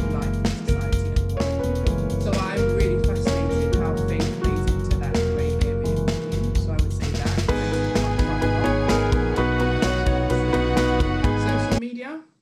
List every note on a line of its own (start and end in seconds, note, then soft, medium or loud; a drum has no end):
0.00 0.18 F#1 loud
0.00 1.81 E3 medium
0.00 1.82 G#3 soft
0.00 0.42 A#3 medium
0.00 0.41 A#4 medium
0.10 closed hi-hat soft
0.22 0.51 F#1 medium
0.22 closed hi-hat medium
0.33 closed hi-hat soft
0.45 snare medium
0.68 0.88 F#1 medium
0.68 1.36 A#3 medium
0.68 1.35 A#4 loud
0.68 kick medium
0.68 closed hi-hat medium
0.81 closed hi-hat soft
0.93 1.12 F#1 medium
0.93 kick medium
0.93 closed hi-hat medium
1.05 closed hi-hat soft
1.16 1.36 F#1 medium
1.16 kick medium
1.16 closed hi-hat medium
1.29 closed hi-hat soft
1.37 1.59 E1 medium
1.37 1.62 C#4 medium
1.37 1.62 C#5 medium
1.37 snare loud
1.52 closed hi-hat soft
1.59 1.83 B4 medium
1.63 1.83 E1 medium
1.63 1.85 B3 medium
1.63 closed hi-hat medium
1.75 closed hi-hat medium
1.83 2.06 F#1 medium
1.83 2.53 E3 medium
1.83 2.53 G#3 soft
1.83 2.53 A#3 medium
1.83 2.28 A#4 medium
1.83 kick medium
1.83 closed hi-hat medium
1.98 closed hi-hat soft
2.10 2.40 F#1 medium
2.10 closed hi-hat medium
2.21 closed hi-hat soft
2.33 snare loud
2.45 closed hi-hat soft
2.55 2.76 F#1 medium
2.55 2.79 A#3 medium
2.55 3.28 A#4 loud
2.55 snare soft
2.55 closed hi-hat medium
2.69 closed hi-hat soft
2.80 2.99 F#1 loud
2.80 3.01 E3 soft
2.80 3.01 G#3 soft
2.80 3.02 A#3 medium
2.80 kick medium
2.80 closed hi-hat medium
3.04 3.23 F#1 medium
3.04 kick medium
3.04 closed hi-hat medium
3.16 closed hi-hat soft
3.25 3.47 E1 medium
3.25 3.49 C#4 medium
3.25 3.50 C#5 medium
3.25 snare loud
3.49 3.71 E1 medium
3.49 3.73 A#3 medium
3.49 3.72 A#4 medium
3.49 open hi-hat medium
3.62 closed hi-hat medium
3.72 3.93 F#1 loud
3.72 4.40 E3 medium
3.72 4.41 F#3 medium
3.72 4.41 G#3 soft
3.72 4.41 A#3 medium
3.72 4.39 F#4 medium
3.72 kick loud
3.72 closed hi-hat medium
3.85 closed hi-hat soft
3.97 4.27 F#1 medium
3.97 closed hi-hat medium
4.08 closed hi-hat soft
4.20 snare medium
4.33 closed hi-hat soft
4.42 4.64 F#1 medium
4.42 5.11 F#3 medium
4.42 5.15 F#4 medium
4.42 kick medium
4.42 closed hi-hat medium
4.56 closed hi-hat soft
4.67 4.87 F#1 loud
4.67 kick medium
4.67 closed hi-hat medium
4.79 closed hi-hat soft
4.91 5.11 F#1 medium
4.91 kick medium
4.91 closed hi-hat medium
5.03 closed hi-hat soft
5.11 5.34 E1 medium
5.11 5.58 A#3 medium
5.11 5.56 A#4 medium
5.11 snare loud
5.39 5.58 E1 medium
5.39 open hi-hat medium
5.50 closed hi-hat medium
5.59 5.81 F#1 loud
5.59 5.83 A#3 medium
5.59 6.97 A#4 medium
5.59 kick loud
5.59 closed hi-hat medium
5.84 6.14 F#1 loud
5.84 6.51 E3 medium
5.84 6.51 G#3 soft
5.84 6.52 A#3 medium
5.84 closed hi-hat medium
5.96 closed hi-hat soft
6.08 snare loud
6.32 6.51 F#1 loud
6.32 snare soft
6.32 closed hi-hat medium
6.44 closed hi-hat medium
6.55 6.75 F#1 loud
6.55 kick medium
6.55 closed hi-hat medium
6.79 6.98 F#1 medium
6.79 kick medium
6.79 closed hi-hat medium
6.91 closed hi-hat soft
7.02 7.21 E1 medium
7.02 snare medium
7.14 snare medium
7.25 7.45 F#1 medium
7.25 snare medium
7.38 snare medium
7.48 7.88 G#1 loud
7.48 8.15 G#2 medium
7.48 7.69 B3 loud
7.48 7.70 D#4 loud
7.48 7.69 G#4 loud
7.48 9.33 G#4 medium
7.48 7.69 B4 loud
7.48 9.33 G#5 medium
7.48 kick loud
7.48 crash loud
7.71 7.92 B3 medium
7.71 7.93 D#4 medium
7.71 7.93 G#4 medium
7.71 7.93 B4 loud
7.71 ride medium
7.84 ride soft
7.95 8.15 G#1 loud
7.95 8.16 B3 medium
7.95 8.16 D#4 medium
7.95 8.16 G#4 medium
7.95 8.16 B4 loud
7.95 snare loud
7.95 ride medium
8.18 8.39 G#1 loud
8.18 8.39 B3 loud
8.18 8.39 D#4 medium
8.18 8.39 G#4 medium
8.18 8.39 B4 loud
8.18 kick medium
8.18 snare soft
8.18 ride medium
8.41 8.62 G#1 loud
8.41 8.62 B3 medium
8.41 8.62 D#4 medium
8.41 8.63 G#4 medium
8.41 8.63 B4 loud
8.41 ride medium
8.64 8.86 G#1 medium
8.64 8.86 B3 loud
8.64 8.86 D#4 loud
8.64 8.86 G#4 loud
8.64 8.86 C#5 loud
8.64 ride medium
8.88 9.09 G#1 loud
8.88 9.10 B3 loud
8.88 9.09 D#4 loud
8.88 9.09 G#4 loud
8.88 9.10 A#4 loud
8.88 snare loud
8.88 ride medium
9.12 9.32 A#1 loud
9.12 9.33 B3 loud
9.12 9.34 D#4 medium
9.12 9.33 G#4 medium
9.12 9.34 B4 loud
9.12 kick loud
9.12 ride medium
9.34 9.76 B1 loud
9.34 10.03 B2 medium
9.34 9.57 B3 loud
9.34 9.58 D#4 loud
9.34 10.27 F#4 medium
9.34 9.58 F#4 loud
9.34 9.58 B4 loud
9.34 10.27 F#5 medium
9.34 ride medium
9.60 9.81 B3 medium
9.60 9.81 D#4 medium
9.60 9.81 F#4 medium
9.60 9.81 B4 loud
9.60 ride medium
9.82 10.03 B1 loud
9.82 10.04 B3 loud
9.82 10.04 D#4 medium
9.82 10.04 F#4 medium
9.82 10.04 C#5 loud
9.82 snare loud
9.82 ride medium
10.06 10.26 B1 loud
10.06 10.27 B3 medium
10.06 10.27 D#4 medium
10.06 10.27 F#4 medium
10.06 10.27 C#5 loud
10.06 kick medium
10.06 ride medium
10.30 10.50 B1 loud
10.30 10.50 B3 loud
10.30 10.51 D#4 medium
10.30 10.51 F#4 medium
10.30 11.22 F#4 medium
10.30 10.51 B4 loud
10.30 11.22 F#5 loud
10.30 ride medium
10.52 10.73 B1 loud
10.52 10.74 B3 loud
10.52 10.74 D#4 loud
10.52 10.74 F#4 loud
10.52 10.74 B4 loud
10.52 ride medium
10.76 10.96 B1 loud
10.76 10.97 B3 loud
10.76 10.97 D#4 loud
10.76 10.97 F#4 loud
10.76 10.97 B4 loud
10.76 snare loud
10.76 ride medium
11.00 11.20 F#1 loud
11.00 11.21 B3 loud
11.00 11.21 D#4 medium
11.00 11.21 F#4 medium
11.00 11.21 B4 loud
11.00 kick loud
11.00 ride medium
11.24 11.63 G#1 loud
11.24 11.79 G#2 medium
11.24 11.44 B3 loud
11.24 11.44 D#4 loud
11.24 11.79 G#4 medium
11.24 11.45 G#4 loud
11.24 11.44 B4 loud
11.24 11.79 G#5 loud
11.24 kick loud
11.24 ride medium
11.47 11.68 B3 medium
11.47 11.68 D#4 medium
11.47 11.68 G#4 medium
11.47 11.68 C#5 loud
11.47 ride medium
11.70 11.79 G#1 loud
11.70 11.79 B3 medium
11.70 11.79 D#4 medium
11.70 11.79 G#4 medium
11.70 11.79 C#5 loud
11.70 snare loud
11.70 ride medium